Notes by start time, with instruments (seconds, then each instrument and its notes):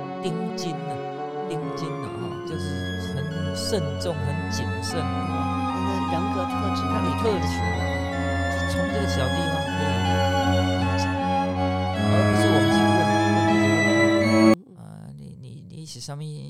Already playing: cello C#3, violin F#4 F#5
0.04 viola F#3
0.26 viola A3
0.49 viola F#3
0.72 viola C#3
1.17 viola D3
1.62 viola C#3, cello C#3, violin F4 C#6
1.87 violin D6
2.07 viola F3, violin F6
2.31 violin F#6
2.49 cello F#2, violin G#6
2.91 viola A3
3.30 cello F#2, violin C#5 F#6
3.70 viola A3
4.11 cello F#2, violin A5 E6
4.51 viola A3
4.90 cello F#2, viola C4, violin F#5 D#6
5.30 viola C4, violin G#5
5.70 cello F#2, violin A#5
6.08 viola C4, violin G#5
6.49 cello F#2, violin F#5 D#6
6.91 viola C4, violin A#5
7.26 violin C#7
7.32 cello F2, violin G#5 B6
7.74 viola C#4, violin F#5
8.11 cello F2, violin F5 A6
8.50 viola C#4, violin C#5
8.89 cello F2, violin F5 G#6
9.27 viola C#4, violin G#5
9.66 cello F#2, viola C#4, violin A5 F#6
10.05 viola C#4, violin G#5
10.43 cello F#2, violin F#5
10.82 viola C#4, violin A5
11.19 cello F#2, violin G#5
11.57 viola C#4, violin F#5
11.94 cello G#2, violin E5 G#6
12.33 viola E4, violin F#5
12.70 cello G#2, violin G#5
13.09 viola E4, violin A6
13.47 cello G#2, violin E5 B6
13.86 viola E4, violin D5
14.23 cello A2, viola E4, violin C#5 C#7